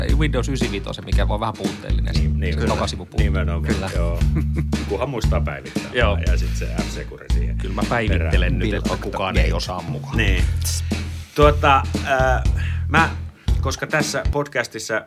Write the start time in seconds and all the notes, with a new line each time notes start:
0.09 A1, kick, closed hi-hat
0.61 snare, closed hi-hat
1.12 A1, kick, closed hi-hat
1.54 snare
1.64 snare, closed hi-hat
1.90 A1, kick
2.16 D2, kick, closed hi-hat
2.67 snare, closed hi-hat
2.82 snare
3.18 D2, kick, closed hi-hat
3.70 snare, closed hi-hat
3.95 A1, kick
4.21 D2, kick, closed hi-hat
4.72 snare, closed hi-hat
4.88 snare
5.24 D2, kick, closed hi-hat
5.65 snare
5.75 snare, closed hi-hat
6.01 E2, kick
6.27 A1, kick, closed hi-hat
6.78 snare, closed hi-hat
6.94 snare
7.30 A1, kick, closed hi-hat
7.82 snare, closed hi-hat
8.07 E2, kick
8.33 A1, kick, closed hi-hat
8.85 snare, closed hi-hat
9.37 A1, kick, closed hi-hat
9.78 snare
9.88 high tom
10.13 A1, mid tom
10.28 kick
10.39 E1, kick, closed hi-hat
10.91 snare, closed hi-hat
11.42 E1, kick, closed hi-hat
11.83 snare
11.94 snare, closed hi-hat
12.20 B1, kick
12.45 E1, kick, closed hi-hat
12.97 snare, closed hi-hat
13.48 E1, kick, closed hi-hat
13.89 snare
14.00 snare, closed hi-hat
14.25 E1, kick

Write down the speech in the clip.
Windows 95, mikä on vähän puutteellinen. Niin, niin, se tokasivu puuttuu. Nimenomaan, kyllä. joo. Kunhan muistaa päivittää. joo. Ja sitten se F-Secure siihen. Kyllä mä päivittelen perään. nyt, että kukaan ei osaa mukaan. Niin. Tuota, äh, mä, koska tässä podcastissa